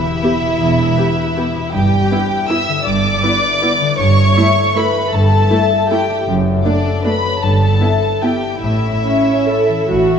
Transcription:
Already playing: E2 B3 E4 B4 E5
0.03 G4
0.23 B3 G4
0.41 B2
0.59 E1 E2
0.78 B3
0.97 B3 G4 B4
1.16 G4
1.36 B3 G4
1.55 B2
1.72 G1 G2 G4 G5
1.92 B3
2.11 B3 E4 B4
2.31 E4
2.49 B3 E4 E5 E6
2.68 D3
2.85 G1 G2 D5 D6
3.04 B3
3.23 B3 E4 B4
3.43 E4
3.62 B3 E4
3.81 D3
3.98 G1 G2 C#5 C#6
4.17 A3
4.36 A3 E4 E5
4.56 A4
4.75 A3 E4 B4 B5
4.94 G3
5.12 G1 G2 A4 A5
5.31 A3
5.50 A3 E4 E5
5.70 A4
5.90 A3 E4 G4 G5
6.09 G3
6.27 F#1 F#2
6.46 A3
6.64 A3 D4 D5
6.86 A4
7.05 A3 D4 F#4 B4 B5
7.24 F#3
7.42 G1 G2 A4 A5
7.61 B3
7.81 B3 E4 E5
8.02 B4
8.22 B3 E4 G4 G5
8.42 G3
8.61 A1 A2 E4 E5
8.83 C#4
9.04 C#4 E5
9.26 C#5
9.47 E4 A4
9.69 E3
9.88 A1 A2 F#4
10.08 C#4

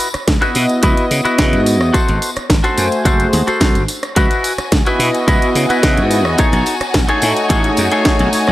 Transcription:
0.00 open hi-hat, tambourine
0.14 muted slap bass stroke, cross-stick, closed hi-hat, tambourine
0.28 C#2, kick, snare, closed hi-hat, tambourine
0.41 B3 E4 F#4 B4 D#5, closed hi-hat, tambourine
0.55 B2, open hi-hat, tambourine
0.69 closed hi-hat, tambourine
0.83 C#2 B3 E4 F#4 B4 D#5, kick, closed hi-hat, tambourine
0.97 B3 E4 F#4 D#5, closed hi-hat, tambourine
1.11 C#3, open hi-hat, tambourine
1.24 B3 E4 F#4 B4 D#5, muted slap bass stroke, closed hi-hat, tambourine
1.38 C#3, kick, snare, closed hi-hat, tambourine
1.53 G#2, closed hi-hat, tambourine
1.66 open hi-hat, tambourine
1.80 E2, cross-stick, tambourine
1.93 F#4 A4 C5, muted slap bass stroke, kick, closed hi-hat, tambourine
2.08 G#1, closed hi-hat, tambourine
2.22 open hi-hat, tambourine
2.36 muted slap bass stroke, cross-stick, closed hi-hat, tambourine
2.50 G#1, kick, snare, closed hi-hat, tambourine
2.63 A3 F#4 A4 C5 G#5, closed hi-hat, tambourine
2.78 F#2, open hi-hat, tambourine
2.91 closed hi-hat, tambourine
3.05 F#1 A3 F#4 G#4 A4 C5, kick, closed hi-hat, tambourine
3.19 A3 F#4 G#4 C5, closed hi-hat, tambourine
3.33 D#2, open hi-hat, tambourine
3.47 F#4 A4 C5, muted slap bass stroke, closed hi-hat, tambourine
3.60 C2, kick, snare, closed hi-hat, tambourine
3.75 G#1, closed hi-hat, tambourine
3.88 open hi-hat, tambourine
4.03 cross-stick, closed hi-hat, tambourine
4.16 C#2 E4 F#4 B4 D#5 G#5, kick, closed hi-hat, tambourine
4.31 closed hi-hat, tambourine
4.44 open hi-hat, tambourine
4.58 muted slap bass stroke, cross-stick, closed hi-hat, tambourine
4.72 C#2, kick, snare, closed hi-hat, tambourine
4.86 B3 E4 F#4 B4 D#5, closed hi-hat, tambourine
4.99 B2, open hi-hat, tambourine
5.14 closed hi-hat, tambourine
5.27 C#2 B3 E4 F#4 B4 D#5, kick, closed hi-hat, tambourine
5.41 B3 E4 F#4 D#5, closed hi-hat, tambourine
5.55 C#3, open hi-hat, tambourine
5.68 B3 E4 F#4 B4 D#5, muted slap bass stroke, closed hi-hat, tambourine
5.83 C#3, kick, snare, closed hi-hat, tambourine
5.97 G#2, closed hi-hat, tambourine
6.11 open hi-hat, tambourine
6.25 E2, cross-stick, tambourine
6.38 D#4 G#4 A4 C#5, muted slap bass stroke, kick, closed hi-hat, tambourine
6.52 B1, closed hi-hat, tambourine
6.66 open hi-hat, tambourine
6.80 muted slap bass stroke, cross-stick, closed hi-hat, tambourine
6.94 B1, kick, snare, closed hi-hat, tambourine
7.08 A3 D#4 G#4 A4 C#5 G#5, closed hi-hat, tambourine
7.22 A2, open hi-hat, tambourine
7.36 closed hi-hat, tambourine
7.49 A1 A3 D#4 G#4 A4 C#5, kick, closed hi-hat, tambourine
7.64 A3 D#4 G#4 C#5, closed hi-hat, tambourine
7.77 F#2, open hi-hat, tambourine
7.91 A3 D#4 G#4 A4 C#5 G#5, closed hi-hat, tambourine
8.05 kick, snare, closed hi-hat, tambourine
8.19 B1, closed hi-hat, tambourine
8.33 muted slap bass stroke, open hi-hat, tambourine
8.47 B1, cross-stick, tambourine

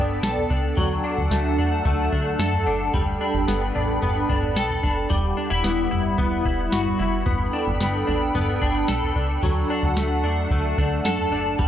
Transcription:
Already playing: G1 B3 D4 A4 D5 G5
0.23 B1 A4, snare
0.37 floor tom
0.50 C#2 D4, kick
0.77 D2 F#3 D4 F#5 A5, kick, floor tom
1.04 D4
1.18 D2, floor tom
1.31 D2 A3, snare
1.58 E2 D4, floor tom
1.85 D2 A3, kick, floor tom
2.12 D2 D4, kick
2.39 F#2 A4, snare
2.53 floor tom
2.66 F#1 D4
2.94 G1 G3 D4 G5 B5, kick, floor tom
3.21 D4
3.34 G1, floor tom
3.48 G1 B3, snare
3.75 A1 D4, floor tom
4.02 G1 B3, floor tom
4.29 G1 D4, kick
4.43 floor tom
4.56 B1 A4, snare
4.70 floor tom
4.83 F#1 D4, kick
5.10 E1 G3 E4 F#5 B5, kick, floor tom
5.37 D4
5.50 E1 E4, floor tom
5.64 E1 B3, snare
5.91 F#1 E4, floor tom
6.18 E1 B3, kick, floor tom
6.45 E1 E4, kick
6.72 G1 F#4, snare
6.86 floor tom
6.99 F#1 E4
7.26 G1 B3 D4 A4 G5, kick, floor tom
7.53 D4
7.67 G1, floor tom
7.80 G1 B3, snare
8.07 A1 D4, floor tom
8.35 G1 B3, floor tom
8.62 G1 D4, kick
8.88 B1 A4, snare
9.02 floor tom
9.16 C#2 D4, kick
9.43 D2 F#3 F#5 A5, kick, floor tom
9.70 D4
9.83 D2, floor tom
9.97 D2 A3, snare
10.24 E2 D4, floor tom
10.51 D2 A3, kick, floor tom
10.78 D2 D4, kick
11.05 F#2 A4, snare
11.19 floor tom
11.32 F#1 D4
11.59 G1 G3 B4 G5, kick, floor tom

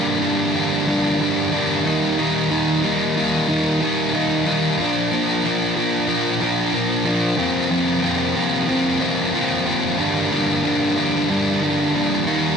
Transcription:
Already playing: G2 D3 G3 A#3 D4
0.20 G2 D3 G3 A#3 D4
0.55 G2 D3 G3 A#3 D4
0.87 G2 D3 G3 A#3 D4
1.20 G2 D3 G3 A#3 D4
1.52 G2 D3 G3 A#3 D4
1.85 D#3 G3 A#3 D#4
2.18 D#3 G3 A#3 D#4
2.50 D#3 G3 A#3 D#4
2.84 D#3 G3 A#3 D#4
3.17 D#3 G3 A#3 D#4
3.48 D#3 G3 A#3 D#4
3.81 D#3 G3 A#3 D#4
4.13 D#3 G3 A#3 D#4
4.46 D#3 G3 A#3 D#4
4.79 A#2 F3 A#3 D4
5.12 A#2 F3 A#3 D4
5.44 A#2 F3 A#3 D4
5.76 A#2 F3 A#3 D4
6.08 A#2 F3 A#3 D4
6.41 A#2 F3 A#3 D4
6.73 A#2 F3 A#3 D4
7.05 A#2 F3 A#3 D4
7.37 F2 C3 F3 A#3 C4
7.70 F2 C3 F3 A#3 C4
8.02 F2 C3 F3 A#3 C4
8.35 F2 C3 F3 A#3 C4
8.68 F2 C3 F3 A#3 C4
9.00 F2 C3 F3 A#3 C4
9.33 F2 C3 F3 A#3 C4
9.66 F2 C3 F3 A#3 C4
9.98 G2 D3 G3 A#3 D4
10.31 G2 D3 G3 A#3 D4
10.63 G2 D3 G3 A#3 D4
10.96 G2 D3 G3 A#3 D4
11.29 G2 D3 G3 A#3 D4
11.62 G2 D3 G3 A#3 D4
11.94 G2 D3 G3 A#3 D4
12.27 D#3 G3 A#3 D#4

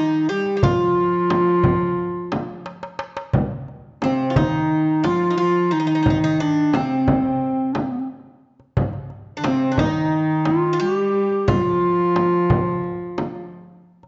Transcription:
Already playing: D#3 D#4
0.29 G3 G4, darbuka ka
0.46 darbuka ka
0.57 G4
0.63 F3 F4, darbuka dum, frame drum
0.96 darbuka ka
1.30 darbuka tek, frame drum
1.48 darbuka ka
1.64 darbuka dum, frame drum
1.81 darbuka ka
2.32 darbuka tek, frame drum
2.66 darbuka tek
2.83 darbuka ka
2.99 darbuka tek
3.17 darbuka ka
3.33 darbuka dum, frame drum
3.51 darbuka ka
3.68 darbuka ka
4.02 C3 C4, darbuka tek, frame drum
4.30 F4
4.36 D#3 D#4, darbuka dum, frame drum
5.03 F3 F4, darbuka tek, frame drum
5.30 D#4
5.37 F3 F4
5.71 D#3 D#4, darbuka ka
5.80 D#4
5.87 D#4, darbuka ka
5.95 D#4
6.03 D#4, frame drum, darbuka dum
6.10 D#4
6.23 D#4, darbuka ka
6.40 D4, darbuka ka
6.73 C3 C4, darbuka tek, frame drum
7.08 darbuka dum, frame drum
7.74 D4, darbuka tek, frame drum
7.82 C4
7.91 B3
7.99 C4
8.60 darbuka ka
8.77 darbuka dum, frame drum
8.93 darbuka ka
9.10 darbuka ka
9.37 D3 D4
9.44 C3 C4, darbuka tek, frame drum
9.72 D4
9.78 D#3 D#4, darbuka dum, frame drum
10.45 F4, darbuka tek, frame drum
10.73 F4
10.80 G3 G4
11.14 darbuka ka
11.31 darbuka ka
11.47 F3 F4, frame drum, darbuka dum
11.65 darbuka ka
12.00 darbuka ka
12.16 darbuka tek, frame drum
12.33 darbuka ka
12.50 frame drum, darbuka dum
12.67 darbuka ka
12.84 darbuka ka
13.18 darbuka tek, frame drum
13.35 darbuka ka
14.03 darbuka ka

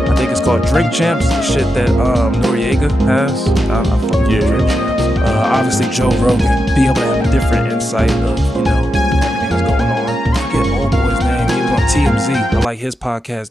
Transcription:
Already playing: G#3 A#3 C4 C#4 F4 A4 A#4 C5 D#5
0.06 C#2, kick, closed hi-hat
0.17 snare, clap, closed hi-hat, tambourine
0.35 F2, closed hi-hat
0.45 F2 G#3 C#4 F4 A#4, closed hi-hat, tambourine
0.63 kick, closed hi-hat
0.74 A#2 F5, closed hi-hat
0.91 G#3 C#4 F4 C#5, closed hi-hat
1.02 A#2 F5, closed hi-hat, tambourine
1.20 A#2, kick, closed hi-hat
1.30 snare, clap, closed hi-hat, tambourine
1.32 clap
1.44 G#3 D#5
1.48 A#1 C#4 F4 A#4, closed hi-hat
1.59 F#1, open hi-hat, tambourine
1.77 G1, closed hi-hat
1.86 G#1 F3 G#3 C4 F4 A#4, kick, closed hi-hat, tambourine
2.05 closed hi-hat
2.15 kick, closed hi-hat, tambourine
2.34 A#1, closed hi-hat
2.43 G#3 C4 F4 A#4, snare, clap, closed hi-hat, tambourine
2.45 clap
2.62 G#1, closed hi-hat
2.72 G#1, kick, closed hi-hat, tambourine
2.90 kick, closed hi-hat
2.99 G#2 G#3 C4 F4 A#4, closed hi-hat
3.18 closed hi-hat
3.28 G#2, closed hi-hat, tambourine
3.46 G#2 G#3 C4 F4 G4, kick, closed hi-hat
3.56 G#1, snare, clap, closed hi-hat, tambourine
3.75 closed hi-hat
3.84 A#1, kick, open hi-hat, tambourine
4.02 G#3 C4 F4 A#4, closed hi-hat
4.13 G#1 A#3 C#5, kick, closed hi-hat, tambourine
4.31 closed hi-hat
4.41 G#3 C4 F4 C5 D#5, kick, closed hi-hat, tambourine
4.59 A#1, kick, closed hi-hat
4.70 snare, clap, closed hi-hat, tambourine
4.71 clap
4.88 C2, closed hi-hat
4.98 C2 G#3 C4 F4 A#4, snare, open hi-hat, tambourine
5.16 G5, kick, closed hi-hat
5.26 G#2, snare, closed hi-hat
5.44 G#3 C4 F4 A4, snare, closed hi-hat
5.51 G#2 A#4, snare, closed hi-hat
5.73 G#2, closed hi-hat
5.83 snare, clap, closed hi-hat
6.00 G#1 G#3 C4 F4 C5, closed hi-hat
6.11 G#1, snare, open hi-hat
6.29 A1, snare, closed hi-hat
6.38 A#1 G#3 A#3 C#4 F4 A#4 G#5, kick, closed hi-hat, tambourine
6.57 closed hi-hat
6.67 G#5, kick, closed hi-hat, tambourine
6.86 C#2, closed hi-hat
6.96 G#3 C#4 F4 G#4 D#5, snare, clap, closed hi-hat, tambourine
7.04 A#4
7.14 A#1, closed hi-hat
7.20 G5, kick, closed hi-hat, tambourine
7.25 A#1 F5
7.42 kick, closed hi-hat
7.52 A#2 G#3 C#4 F4 A#4, closed hi-hat
7.70 closed hi-hat
7.80 A#2, closed hi-hat, tambourine
7.98 A#2 G#3 C#4 F4 G#4, kick, closed hi-hat
8.09 A#1, snare, clap, closed hi-hat, tambourine
8.27 closed hi-hat
8.37 C#2, kick, open hi-hat, tambourine
8.55 G#3 C#4 F4 C5, closed hi-hat
8.65 A#1 G#5, kick, closed hi-hat, tambourine
8.83 closed hi-hat
8.93 G3 G#3 C#4 F4 G#5, kick, closed hi-hat, tambourine
9.12 C#2, kick, closed hi-hat
9.22 snare, clap, closed hi-hat, tambourine
9.40 F2, closed hi-hat
9.50 F2 G#3 C#4 F4 A#4 F5, closed hi-hat, tambourine
9.69 kick, closed hi-hat
9.79 A#2 G#5, closed hi-hat
9.96 G#3 C#4 F4 A#4, closed hi-hat
10.07 A#2 A#5, closed hi-hat, tambourine
10.26 A#2, kick, closed hi-hat
10.32 C6, snare, clap, closed hi-hat, tambourine
10.37 C#6, clap
10.53 A#1 G#3 C#4 F4 A#4, closed hi-hat
10.64 F#1, open hi-hat, tambourine
10.82 G1, closed hi-hat
10.91 G#1 F3 G#3 C4 F4 A#4 F5, kick, closed hi-hat, tambourine
11.10 closed hi-hat
11.20 G5, kick, closed hi-hat, tambourine
11.39 A#1, closed hi-hat
11.48 G#3 C4 F4 A#4 G#5, snare, clap, closed hi-hat, tambourine
11.67 G#1, closed hi-hat
11.77 G#1 A#5, kick, closed hi-hat, tambourine
11.95 kick, closed hi-hat
12.05 G#2 G#3 C4 F4 A#4 F5, closed hi-hat
12.24 closed hi-hat
12.34 G#2 G5, closed hi-hat, tambourine
12.51 G#2 G#3 C4 F4 A#4, kick, closed hi-hat
12.62 clap, tambourine

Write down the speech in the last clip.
I think it's called Drink Champs, the shit that um Noreaga has. I, I fuck with Yeah, Drink yeah. Champs. Uh, obviously Joe Rogan, be able to have a different insight of you know everything that's going on. I forget old boy's name. He was on TMZ. I like his podcast.